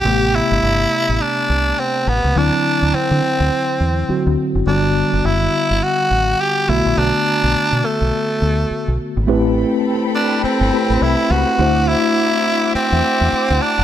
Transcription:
X:1
M:4/4
L:1/16
Q:"Swing 16ths" 1/4=104
K:Ador
V:1 name="String section"
z16 | z16 | z16 | z16 |
[CAgb]16 | [efd']16 |]
V:2 name="Tenor saxophone"
G2 E6 D4 C2 B,2 | D4 C8- C2 z2 | D4 E4 F4 G2 E2 | D6 A,8 z2 |
z6 D2 C4 E2 F2- | F2 E6 C6 D2 |]
V:3 name="Tine electric piano"
[C,A,B,G]16 | [D,F,CE]12 [D,F,CF]4 | [D,G,B,F]12- [D,G,B,F]2 [D,A,B,F]2- | [D,A,B,F]12- [D,A,B,F]2 z2 |
[A,CEGB]8- [A,CEGB]2 [A,CEGB]6 | [A,DEFc]16 |]
V:4 name="Fingered electric bass" clef=bass
A,,,3 G,,, G,,,2 z A,,, z2 C,,2 z2 A,,, ^C,, | D,, z2 D,, z D, z D,, z2 E,,2 z D,, z F,,, | G,,,3 F,,, F,,,2 z G,,, z2 A,,,2 z2 B,,, _B,,, | B,,, z2 B,,, z B,, z B,,, z2 D,,2 z B,,, z ^G,,, |
A,,,3 z6 G,,, z A,,, C,, z ^C,, z | D,,3 z6 E,, z E,, z D,, z F,,, |]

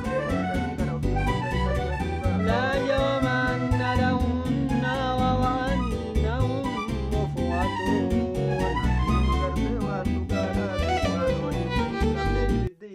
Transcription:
X:1
M:4/4
L:1/8
Q:"Swing" 1/4=246
K:G
V:1 name="Accordion"
c d e f2 z3 | z g b a b d f a | [K:Em] g3 e d F B d | e6 a b |
z6 ^g ^a | z6 b ^d' | z6 b d' | z4 z a b ^a- |
^a z4 ^g a b | a c' ^d' c'2 z3 | [K:G] z8 | z8 |
z8 |]
V:2 name="Violin"
z8 | z8 | [K:Em] z8 | z8 |
z8 | z8 | z8 | z8 |
z8 | z8 | [K:G] z4 e G B d | (3e f e d c B D F B |
_B G A G2 z3 |]
V:3 name="Steel-string acoustic guitar"
[D,A,CFA] z [D,A,CFA] z [D,A,CFA] z [D,A,CFA] z | [D,F,B,DG] z [D,F,B,DG] z [D,F,B,DG] z [D,F,B,DG] z | [K:Em] [E,B,DG] z [E,B,DG] z [E,B,DG] z [E,B,DG] z | [B,,E,B,EF] z [B,,E,B,EF] z [B,,E,B,EF] z [B,,E,B,EF] z |
[^C,E,^A,^CF] z [C,E,A,CF] z [C,E,A,CF] z [C,E,A,CF] z | [B,,F,A,^DF] z [B,,F,A,DF] z [B,,F,A,DF] z [B,,F,A,DF] z | [E,B,DG] z [E,B,DG] z [E,B,DG] z [E,B,DG] z | [C,G,CEG] z [C,G,CEG] z [C,G,CEG] z [C,G,CEG] z |
[^C,E,^A,^CF] z [C,E,A,CF] z [C,E,A,CF] z [C,E,A,CF] z | [B,,F,A,^DF] z [B,,F,A,DF] z [=D,A,CFA] z [D,A,CFA] z | [K:G] [G,B,EG] z [G,B,EG] z [G,B,EG] z [G,B,EG] z | [E,G,DEB] z [E,G,DEB] z [E,G,DEB] z [E,G,DEB] z |
[_E,G,_B,DG] z [E,G,B,DG] z [E,G,B,DG] z [E,G,B,DG] z |]
V:4 name="Upright bass" clef=bass
D,,2 F,,2 E,,2 D,,2 | G,,,2 B,,,2 C,,2 D,,2 | [K:Em] E,,2 F,,2 ^G,,2 A,,2 | B,,2 C,2 B,,2 A,,2 |
F,,2 E,,2 ^C,,2 C,,2 | B,,,2 G,,,2 A,,,2 B,,,2 | E,,2 D,,2 A,,2 G,, z | C,,2 D,,2 E,,2 G,,2 |
F,,2 E,,2 ^C,,2 ^A,,,2 | B,,,2 C,,2 D,,2 A,,,2 | [K:G] D,,2 E,,2 F,,2 G,,2 | E,,2 F,,2 D,,2 B,,,2 |
_E,, z D,,2 G,,,2 _B,,,2 |]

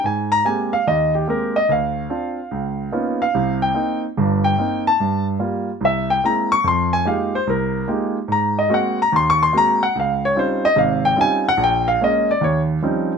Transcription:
X:1
M:4/4
L:1/8
Q:"Swing" 1/4=145
K:Ab
V:1 name="Grand piano"
a b a f e G B e | f6 z f- | f g2 z2 g2 =a- | =a z3 =e g b d' |
c' a f c B2 z2 | b e _g b (3c' d' c' b g | f d c e f g a _g | g f e =d _d z3 |]
V:2 name="Grand piano"
A,,2 [A,B,CG] z E,,2 [A,B,CG] z | =D,,2 [C=DF] z _D,,2 [B,_C_DEF] z | [C,,C,]2 [B,CE] z [G,,,G,,]2 [B,CE] z | G,,2 [G,B,F] z C,,2 [A,B,C=E] z |
F,,2 [A,B,EFG] z C,,2 [A,B,EFG] z | A,,2 [A,B,C_G] z E,,2 [A,B,CG] z | D,,2 [G,CDEF] z [A,,,C,]2 [G,CDEF] z | B,,,2 [A,B,D] z E,,2 [F,G,CDE] z |]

